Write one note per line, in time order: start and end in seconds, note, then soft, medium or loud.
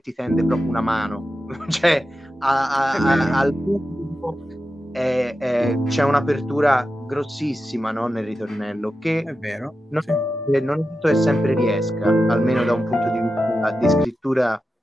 0.27 2.96 E2 soft
0.27 2.97 A3 soft
0.27 2.97 C4 soft
0.27 2.98 E4 soft
2.98 5.59 E2 soft
2.98 5.59 G#3 soft
2.98 5.60 D4 soft
3.02 5.61 E4 soft
5.60 11.05 A2 soft
5.60 11.05 A3 soft
5.60 11.06 C4 soft
5.60 11.06 E4 soft
10.09 11.10 D5 medium
11.09 12.01 A2 soft
11.09 12.01 E3 soft
11.09 12.01 A3 soft
11.09 12.01 A4 soft
11.09 11.57 C5 soft
11.57 12.04 B4 soft
12.04 13.80 A2 soft
12.04 13.80 E3 soft
12.04 13.80 A3 soft
12.04 13.80 A4 soft
12.04 12.94 C5 soft
12.93 13.39 F5 soft
13.37 13.83 E5 soft
13.83 14.05 F2 soft
13.83 14.05 D3 soft
13.83 14.05 A3 soft
13.83 14.05 A4 soft
13.83 14.05 D5 medium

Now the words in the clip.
ti tende proprio una mano, cioè a, a, al pubblico è, è, c'è un'apertura grossissima no, nel ritornello che è vero, non, sì. Non è tutto che sempre riesca, almeno da un punto di vista di scrittura